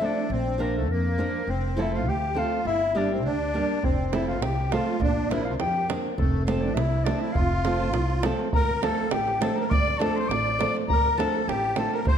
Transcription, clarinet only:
0, 0, Header, 1, 2, 480
1, 0, Start_track
1, 0, Key_signature, -1, "major"
1, 0, Tempo, 587659
1, 248, Time_signature, 2, 2, 24, 8
1, 6973, Key_signature, -1, "minor"
1, 9944, End_track
2, 0, Start_track
2, 0, Title_t, "Clarinet"
2, 0, Program_c, 0, 71
2, 41, Note_on_c, 0, 74, 98
2, 268, Note_on_c, 0, 72, 107
2, 280, Note_off_c, 0, 74, 0
2, 503, Note_on_c, 0, 70, 95
2, 516, Note_off_c, 0, 72, 0
2, 624, Note_off_c, 0, 70, 0
2, 632, Note_on_c, 0, 69, 84
2, 741, Note_on_c, 0, 70, 106
2, 754, Note_off_c, 0, 69, 0
2, 1227, Note_on_c, 0, 72, 124
2, 1239, Note_off_c, 0, 70, 0
2, 1475, Note_on_c, 0, 76, 100
2, 1488, Note_off_c, 0, 72, 0
2, 1599, Note_on_c, 0, 77, 106
2, 1611, Note_off_c, 0, 76, 0
2, 1709, Note_on_c, 0, 79, 127
2, 1721, Note_off_c, 0, 77, 0
2, 1947, Note_on_c, 0, 77, 110
2, 1959, Note_off_c, 0, 79, 0
2, 2176, Note_off_c, 0, 77, 0
2, 2181, Note_on_c, 0, 76, 127
2, 2424, Note_on_c, 0, 74, 108
2, 2436, Note_off_c, 0, 76, 0
2, 2545, Note_off_c, 0, 74, 0
2, 2567, Note_on_c, 0, 72, 86
2, 2681, Note_on_c, 0, 74, 105
2, 2693, Note_off_c, 0, 72, 0
2, 3146, Note_on_c, 0, 72, 110
2, 3158, Note_off_c, 0, 74, 0
2, 3381, Note_on_c, 0, 76, 90
2, 3394, Note_off_c, 0, 72, 0
2, 3487, Note_off_c, 0, 76, 0
2, 3492, Note_on_c, 0, 77, 94
2, 3612, Note_on_c, 0, 79, 118
2, 3624, Note_off_c, 0, 77, 0
2, 3858, Note_on_c, 0, 77, 89
2, 3870, Note_off_c, 0, 79, 0
2, 4089, Note_on_c, 0, 74, 92
2, 4102, Note_off_c, 0, 77, 0
2, 4325, Note_on_c, 0, 76, 81
2, 4337, Note_off_c, 0, 74, 0
2, 4448, Note_off_c, 0, 76, 0
2, 4453, Note_on_c, 0, 77, 77
2, 4505, Note_off_c, 0, 77, 0
2, 4575, Note_on_c, 0, 79, 114
2, 4797, Note_off_c, 0, 79, 0
2, 5045, Note_on_c, 0, 69, 93
2, 5267, Note_off_c, 0, 69, 0
2, 5272, Note_on_c, 0, 72, 79
2, 5401, Note_on_c, 0, 74, 94
2, 5413, Note_off_c, 0, 72, 0
2, 5508, Note_on_c, 0, 76, 114
2, 5520, Note_off_c, 0, 74, 0
2, 5755, Note_on_c, 0, 74, 96
2, 5767, Note_off_c, 0, 76, 0
2, 5883, Note_on_c, 0, 76, 102
2, 5895, Note_off_c, 0, 74, 0
2, 5985, Note_on_c, 0, 77, 127
2, 5997, Note_off_c, 0, 76, 0
2, 6719, Note_off_c, 0, 77, 0
2, 6976, Note_on_c, 0, 82, 127
2, 7217, Note_on_c, 0, 81, 104
2, 7230, Note_off_c, 0, 82, 0
2, 7435, Note_off_c, 0, 81, 0
2, 7440, Note_on_c, 0, 79, 109
2, 7669, Note_off_c, 0, 79, 0
2, 7697, Note_on_c, 0, 81, 87
2, 7807, Note_on_c, 0, 82, 100
2, 7820, Note_off_c, 0, 81, 0
2, 7925, Note_on_c, 0, 86, 123
2, 7938, Note_off_c, 0, 82, 0
2, 8155, Note_on_c, 0, 81, 94
2, 8167, Note_off_c, 0, 86, 0
2, 8300, Note_on_c, 0, 84, 114
2, 8312, Note_off_c, 0, 81, 0
2, 8399, Note_on_c, 0, 86, 127
2, 8411, Note_off_c, 0, 84, 0
2, 8774, Note_off_c, 0, 86, 0
2, 8895, Note_on_c, 0, 82, 127
2, 9132, Note_on_c, 0, 81, 110
2, 9144, Note_off_c, 0, 82, 0
2, 9387, Note_on_c, 0, 79, 112
2, 9399, Note_off_c, 0, 81, 0
2, 9619, Note_off_c, 0, 79, 0
2, 9631, Note_on_c, 0, 81, 90
2, 9741, Note_off_c, 0, 81, 0
2, 9756, Note_on_c, 0, 82, 90
2, 9852, Note_off_c, 0, 82, 0
2, 9870, Note_on_c, 0, 84, 103
2, 9944, Note_off_c, 0, 84, 0
2, 9944, End_track
0, 0, End_of_file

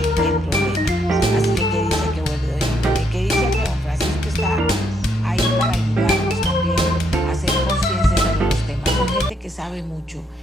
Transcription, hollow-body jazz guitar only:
0, 0, Header, 1, 2, 480
1, 0, Start_track
1, 0, Tempo, 347423
1, 1202, Time_signature, 4, 2, 24, 8
1, 12842, End_track
2, 0, Start_track
2, 0, Title_t, "Hollow-body jazz guitar"
2, 0, Program_c, 0, 26
2, 249, Note_on_c, 0, 52, 51
2, 264, Note_on_c, 0, 58, 52
2, 266, Note_on_c, 0, 62, 53
2, 523, Note_off_c, 0, 52, 0
2, 530, Note_off_c, 0, 58, 0
2, 531, Note_off_c, 0, 62, 0
2, 1513, Note_on_c, 0, 53, 58
2, 1516, Note_on_c, 0, 57, 62
2, 1524, Note_on_c, 0, 63, 60
2, 1529, Note_on_c, 0, 67, 60
2, 2130, Note_off_c, 0, 53, 0
2, 2131, Note_off_c, 0, 57, 0
2, 2136, Note_off_c, 0, 63, 0
2, 2138, Note_off_c, 0, 67, 0
2, 3927, Note_on_c, 0, 53, 66
2, 3929, Note_on_c, 0, 57, 65
2, 3936, Note_on_c, 0, 63, 74
2, 3942, Note_on_c, 0, 67, 79
2, 4075, Note_off_c, 0, 53, 0
2, 4075, Note_off_c, 0, 57, 0
2, 4079, Note_off_c, 0, 63, 0
2, 4082, Note_off_c, 0, 67, 0
2, 6323, Note_on_c, 0, 52, 59
2, 6330, Note_on_c, 0, 58, 66
2, 6340, Note_on_c, 0, 62, 66
2, 6473, Note_off_c, 0, 52, 0
2, 6476, Note_off_c, 0, 58, 0
2, 6481, Note_off_c, 0, 62, 0
2, 8242, Note_on_c, 0, 55, 58
2, 8252, Note_on_c, 0, 61, 63
2, 8265, Note_on_c, 0, 64, 67
2, 8392, Note_off_c, 0, 55, 0
2, 8397, Note_off_c, 0, 61, 0
2, 8404, Note_off_c, 0, 64, 0
2, 9851, Note_on_c, 0, 50, 59
2, 9855, Note_on_c, 0, 60, 71
2, 9862, Note_on_c, 0, 65, 68
2, 9868, Note_on_c, 0, 69, 68
2, 10125, Note_off_c, 0, 50, 0
2, 10127, Note_off_c, 0, 60, 0
2, 10130, Note_off_c, 0, 65, 0
2, 10133, Note_off_c, 0, 69, 0
2, 11609, Note_on_c, 0, 55, 63
2, 11611, Note_on_c, 0, 59, 63
2, 11616, Note_on_c, 0, 65, 69
2, 11625, Note_on_c, 0, 69, 68
2, 11756, Note_off_c, 0, 55, 0
2, 11757, Note_off_c, 0, 59, 0
2, 11759, Note_off_c, 0, 65, 0
2, 11764, Note_off_c, 0, 69, 0
2, 12842, End_track
0, 0, End_of_file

